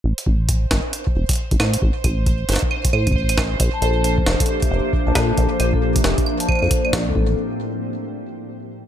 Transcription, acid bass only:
X:1
M:4/4
L:1/16
Q:"Swing 16ths" 1/4=135
K:Aphr
V:1 name="Acid bass" clef=bass
A,,, z A,,,4 G,,, z3 E,,, z2 A,,, A,, z | A,,, z A,,,4 G,,, z3 A,, A,,,4- A,,, | B,,, z B,,,4 F,,, z3 F,,, z2 B,,, B,, z | B,,, z B,,,4 F,,, z4 F,, z2 B,,, D,, |
A,,,2 z12 z2 |]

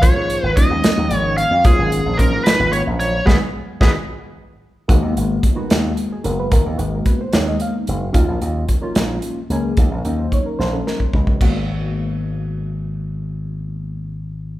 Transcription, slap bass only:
X:1
M:6/8
L:1/16
Q:3/8=74
K:G#dor
V:1 name="Slap bass" clef=bass
z G,,2 G,,, z D,, z D,, G,,,3 E,, | z G,,,2 A,,,2 G,, z G,,,2 A,,,3 | G,,, z3 G,,, z6 z | G,,, D,, G,,,2 z2 D,,2 z2 F,,,2 |
G,,, D,, G,,,2 z2 D,,2 z2 F,,,2 | D,, A,,, D,,2 z2 A,,,2 z2 C,,2 | D,, A,,, D,,2 z2 A,,,2 z2 C,,2 | G,,,12- |
G,,,12 |]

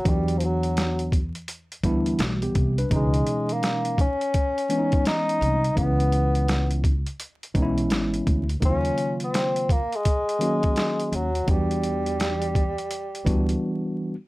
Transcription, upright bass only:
X:1
M:4/4
L:1/16
Q:"Swing 16ths" 1/4=84
K:C#dor
V:1 name="Upright bass" clef=bass
E,,6- E,, z3 =D,,2 B,,,2 ^B,,,2 | C,,2 z12 ^B,,,2 | C,,6- C,, z3 B,,,2 G,,,2 =D,,2 | D,,2 z12 D,,2 |
E,,6- E,, z3 =D,,2 z4 |]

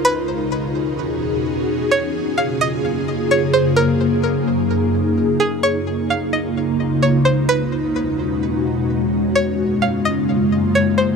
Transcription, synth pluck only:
X:1
M:4/4
L:1/8
Q:1/4=129
K:Gblyd
V:1 name="Synth pluck"
=B2 z6 | d2 f e3 d c | B2 z4 z A | d2 f e3 d c |
=B2 z6 | d2 f e3 d c |]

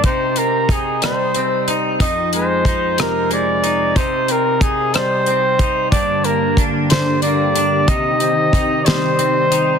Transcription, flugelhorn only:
X:1
M:6/8
L:1/8
Q:3/8=61
K:Cm
V:1 name="Flugelhorn"
c B A c2 z | e c2 B d2 | c B A c3 | d B z c d2 |
e3 c3 |]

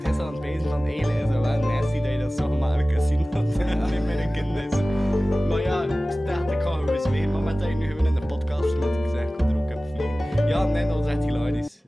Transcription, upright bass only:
X:1
M:4/4
L:1/8
Q:"Swing" 1/4=103
K:Dmix
V:1 name="Upright bass" clef=bass
D,,3 A,,, A,,,4 | D,,3 A,,, A,,,4 | G,,,3 D,, D,,4 | G,,,3 D,, D,,4 |
D,,3 A,,, A,,,4 |]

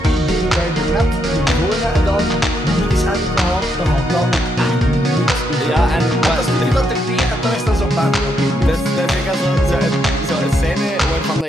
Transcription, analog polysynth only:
X:1
M:4/4
L:1/8
Q:1/4=126
K:Ebm
V:1 name="Analog polysynth"
[E,E] [G,G]2 [B,B] [B,B] [Dd] [Cc] [B,B]- | [B,B]3 [A,A] [G,G]3 z | [^D,^D] [^F,^F]2 [B,B] [B,B] [_Dd] [=B,=B] [_B,_B]- | [B,B]3 [A,A] [^F,^F]3 [B,B] |
[A,A]3 [Dd]4 [Dd]- | [Dd]2 z6 |]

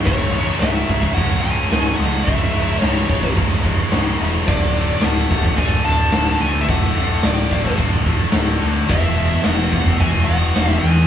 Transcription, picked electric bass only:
X:1
M:4/4
L:1/8
Q:1/4=109
K:C#phr
V:1 name="Picked electric bass" clef=bass
C,,,2 C,,, C,,, C,,, C,,, C,,, C,, | C,,, C,,, C,,, C,,, C,,,2 C,,, E,,, | D,,,2 D,,, D,,, D,,, D,,, D,,, D,, | D,,, D,,, D,,, D,,, D,,,2 D,,, D,, |
E,,,2 E,,, E,,, E,,, E,,, E,,, E,, |]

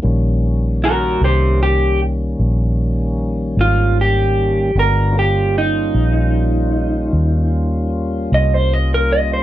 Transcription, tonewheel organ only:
X:1
M:12/8
L:1/8
Q:3/8=51
K:Ebmix
V:1 name="Tonewheel organ"
[E,G,B,D]12 | [A,_C=D_G] [=G,B,_DF]8- [G,B,DF]3 |]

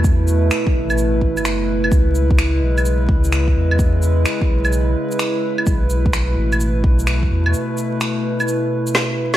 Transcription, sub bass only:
X:1
M:4/4
L:1/16
Q:"Swing 16ths" 1/4=128
K:Bmix
V:1 name="Sub bass" clef=bass
E,,4 z2 A,,,4- A,,, F,,,4- F,,, | C,,6 B,,,4 C,,4 E,,2- | E,,4 z2 B,,,4 z6 | B,,,6 A,,,4 B,,,4 E,,2 |
z16 |]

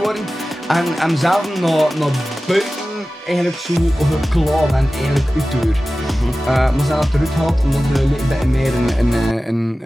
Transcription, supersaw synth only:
X:1
M:4/4
L:1/16
Q:1/4=129
K:D
V:1 name="Supersaw synth"
[B,DFdf]3 [B,DFda] [B,DFdf]3 [B,DFda] [B,DFdf]3 [B,DFda] [B,D]3 [B,DFda] | [B,DFf]2 [B,DFdf]2 [B,DFdf]2 [B,DFdf]2 z8 | [A,EFde]3 [A,EFdf]3 [A,EFde]4 [A,EFde]2 z [A,EFde]3 | z3 [A,EFdf]3 [A,EFde]4 [A,EFde]2 z [A,EFde]3 |
[A,CEc]3 [A,CEcf]3 [A,CEce]4 [A,CEce]2 z [A,CEce]3 |]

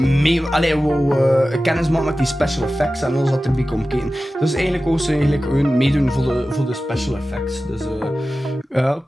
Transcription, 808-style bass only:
X:1
M:4/4
L:1/8
Q:1/4=139
K:Cm
V:1 name="808-style bass" clef=bass
B,,,4- B,,, B,,3 | G,,,3 B,,,2 D,, z2 | G,,,3 z2 G,,,3 | C,,2 z C,,3 z2 |
C,,4- C,, C,3 |]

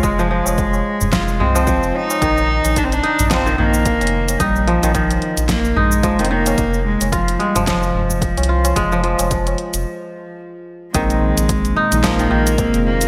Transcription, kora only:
X:1
M:4/4
L:1/16
Q:"Swing 16ths" 1/4=110
K:Bbdor
V:1 name="Kora" clef=bass
A, F, F,4 z2 F2 A, F, F,4 | E,4 z2 E2 F, E, E,4 z2 | E2 F, E, E,4 z2 E2 F, E, E,2 | z4 F2 A, F, F,4 z2 F2 |
A, F, F,4 z8 z2 | E,4 z2 E2 F, E, E,4 z2 |]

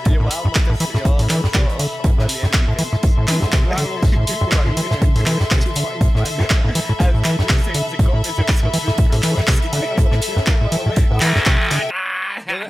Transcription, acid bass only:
X:1
M:4/4
L:1/16
Q:"Swing 16ths" 1/4=121
K:Am
V:1 name="Acid bass" clef=bass
A,, A,, z G,, z A,, E, A,, A,, A,, E, G,, C, z D, z | A,, A,, z G,, z A,, E, A,, A,, A,, E, G,, C, z D, z | A,, A,, z G,, z A,, E, A,, A,, A,, E, G,, C, z D, z | A,, A,, z G,, z A,, E, A,, A,, A,, E, G,, C, z D, z |
A,, A,, z G,, z A,, E, A,, A,, A,, E, G,, C, z D, z | A,, A,, z G,, z A,, E, A,, A,, A,, E, G,, C, z D, z |]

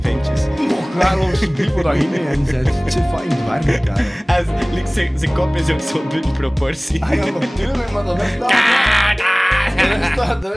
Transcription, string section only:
X:1
M:4/4
L:1/16
Q:"Swing 16ths" 1/4=92
K:Gblyd
V:1 name="String section" clef=bass
[F,A,DE]8- [F,A,DE]2 z [D,F,A,CE]4 z | [D,G,A,B,F]8- [D,G,A,B,F]2 z [D,G,A,B,F]4 z | [F,A,CDE]8- [F,A,CDE]2 z [D,F,A,CE]4 z | [D,G,A,B,F]8- [D,G,A,B,F]2 z [D,G,A,B,F]4 z |]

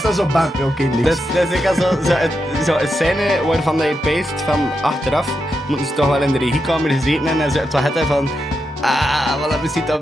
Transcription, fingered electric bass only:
X:1
M:4/4
L:1/8
Q:1/4=121
K:G
V:1 name="Fingered electric bass" clef=bass
D,,2 D,,2 D,,2 B,,, A,,, | G,,,4 G,,,4 | G,,,4 G,,,4 | D,,4 D,,4 |
D,,4 D,,2 B,,, A,,, |]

